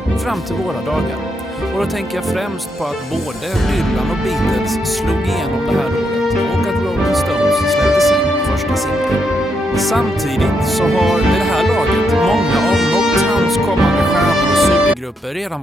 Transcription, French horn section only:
0.06 1.80 A#3 medium
1.79 2.66 A3 medium
3.54 5.22 A4 medium
5.26 6.97 A#4 loud
6.98 8.64 D5 loud
8.67 9.52 C5 medium
9.52 10.20 G4 medium
10.37 12.05 A4 loud
12.08 13.78 A#4 loud
13.78 14.94 D5 loud

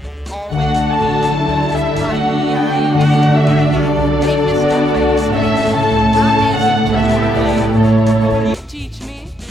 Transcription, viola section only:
0.50 1.28 A3 soft
0.50 1.28 D4 soft
1.31 1.72 F#3 soft
1.31 2.12 E4 soft
1.71 2.12 G3 soft
2.12 2.91 A3 soft
2.12 4.53 D4 soft
2.92 3.72 A3 soft
3.75 4.14 G3 soft
4.14 4.54 F#3 soft
4.54 4.94 B3 medium
4.54 5.33 D4 medium
4.94 5.34 A3 soft
5.35 6.91 A3 soft
5.35 6.14 C#4 soft
6.15 6.53 C#4 soft
6.54 6.94 D3 soft
6.95 7.75 B3 soft
6.95 7.75 E4 soft
7.75 8.55 A3 soft
7.75 8.55 E4 soft

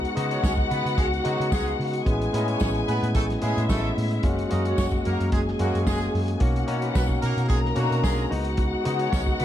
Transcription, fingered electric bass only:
0.17 0.38 C#3 loud
0.43 0.64 C#2 loud
0.71 0.82 C#3 loud
0.85 0.95 C#3 loud
0.98 1.19 C#2 loud
1.25 1.36 C#3 loud
1.40 1.49 C#3 loud
1.52 1.73 C#2 loud
1.79 2.00 C#3 medium
2.06 2.27 A1 medium
2.33 2.54 A2 loud
2.61 2.82 A1 loud
2.88 2.99 A2 loud
3.02 3.12 A2 loud
3.15 3.36 A1 loud
3.43 3.54 A2 medium
3.57 3.67 A2 loud
3.69 3.90 A1 loud
3.97 4.18 A2 loud
4.24 4.45 F#1 medium
4.52 4.73 F#2 loud
4.78 4.99 F#1 loud
5.06 5.17 F#2 loud
5.20 5.30 F#2 loud
5.33 5.54 F#1 loud
5.60 5.71 F#2 medium
5.74 5.84 F#2 loud
5.87 6.08 F#1 loud
6.14 6.35 F#2 loud
6.41 6.62 B1 loud
6.68 6.89 B2 medium
6.95 7.16 B1 loud
7.23 7.34 B2 loud
7.37 7.47 B2 loud
7.50 7.71 B1 loud
7.76 7.88 B2 loud
7.91 8.01 B2 loud
8.04 8.25 B1 medium
8.31 8.74 C#2 loud
8.86 9.07 C#3 loud
9.13 9.34 C#2 loud
9.40 9.44 C#3 loud

